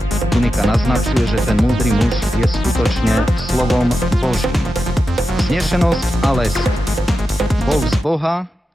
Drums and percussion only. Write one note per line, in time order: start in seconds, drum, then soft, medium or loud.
0.00 closed hi-hat medium
0.11 open hi-hat loud
0.21 closed hi-hat medium
0.21 high bongo soft
0.32 kick loud
0.32 snare loud
0.32 closed hi-hat medium
0.43 closed hi-hat medium
0.53 open hi-hat loud
0.64 closed hi-hat medium
0.64 high bongo medium
0.74 kick loud
0.74 closed hi-hat medium
0.85 closed hi-hat medium
0.95 open hi-hat loud
0.95 high bongo soft
1.06 closed hi-hat medium
1.16 kick loud
1.16 snare loud
1.16 closed hi-hat medium
1.27 closed hi-hat soft
1.38 open hi-hat loud
1.38 high bongo medium
1.48 closed hi-hat medium
1.59 kick loud
1.59 closed hi-hat medium
1.69 closed hi-hat medium
1.69 high bongo soft
1.80 open hi-hat loud
1.90 closed hi-hat medium
2.01 kick loud
2.01 snare loud
2.01 closed hi-hat medium
2.12 closed hi-hat medium
2.12 high bongo medium
2.22 snare soft
2.22 open hi-hat loud
2.33 closed hi-hat medium
2.43 kick loud
2.43 closed hi-hat medium
2.43 high bongo soft
2.54 snare soft
2.54 closed hi-hat soft
2.64 open hi-hat loud
2.75 closed hi-hat soft
2.85 kick loud
2.85 snare loud
2.85 closed hi-hat medium
2.85 high bongo medium
2.96 closed hi-hat medium
3.07 open hi-hat loud
3.17 closed hi-hat medium
3.17 high bongo soft
3.28 kick loud
3.28 closed hi-hat loud
3.28 ride medium
3.28 high bongo soft
3.38 closed hi-hat medium
3.49 open hi-hat loud
3.49 ride medium
3.59 closed hi-hat medium
3.70 kick loud
3.70 snare loud
3.70 closed hi-hat medium
3.70 ride medium
3.70 high bongo medium
3.81 closed hi-hat medium
3.91 open hi-hat loud
3.91 ride medium
4.02 closed hi-hat medium
4.02 high bongo soft
4.12 kick loud
4.12 closed hi-hat medium
4.12 ride medium
4.23 closed hi-hat medium
4.33 open hi-hat loud
4.33 ride medium
4.44 high bongo medium
4.55 kick loud
4.55 snare loud
4.55 closed hi-hat medium
4.55 ride medium
4.65 closed hi-hat soft
4.76 open hi-hat loud
4.76 ride medium
4.76 high bongo soft
4.86 closed hi-hat medium
4.97 kick loud
4.97 closed hi-hat medium
4.97 ride medium
5.07 closed hi-hat medium
5.18 open hi-hat loud
5.18 ride medium
5.18 high bongo medium
5.28 closed hi-hat medium
5.39 kick loud
5.39 snare loud
5.39 closed hi-hat medium
5.39 ride medium
5.50 closed hi-hat medium
5.50 high bongo soft
5.60 open hi-hat loud
5.60 ride medium
5.71 closed hi-hat medium
5.81 kick loud
5.81 closed hi-hat medium
5.81 ride medium
5.92 snare soft
5.92 closed hi-hat medium
5.92 high bongo medium
6.02 open hi-hat loud
6.02 ride medium
6.13 closed hi-hat medium
6.24 kick loud
6.24 snare loud
6.24 closed hi-hat loud
6.24 ride medium
6.24 high bongo soft
6.34 closed hi-hat medium
6.45 open hi-hat loud
6.45 ride medium
6.55 closed hi-hat medium
6.66 kick loud
6.66 closed hi-hat loud
6.66 ride medium
6.66 high bongo medium
6.76 closed hi-hat medium
6.87 open hi-hat loud
6.87 ride medium
6.97 closed hi-hat medium
6.97 high bongo soft
7.08 kick loud
7.08 snare loud
7.08 closed hi-hat loud
7.08 ride medium
7.19 closed hi-hat medium
7.29 open hi-hat loud
7.29 ride medium
7.40 closed hi-hat medium
7.40 high bongo medium
7.50 kick loud
7.50 closed hi-hat loud
7.50 ride medium
7.61 closed hi-hat medium
7.71 open hi-hat loud
7.71 ride medium
7.71 high bongo soft
7.82 closed hi-hat medium
7.93 kick loud
7.93 snare loud
7.93 closed hi-hat loud
7.93 ride medium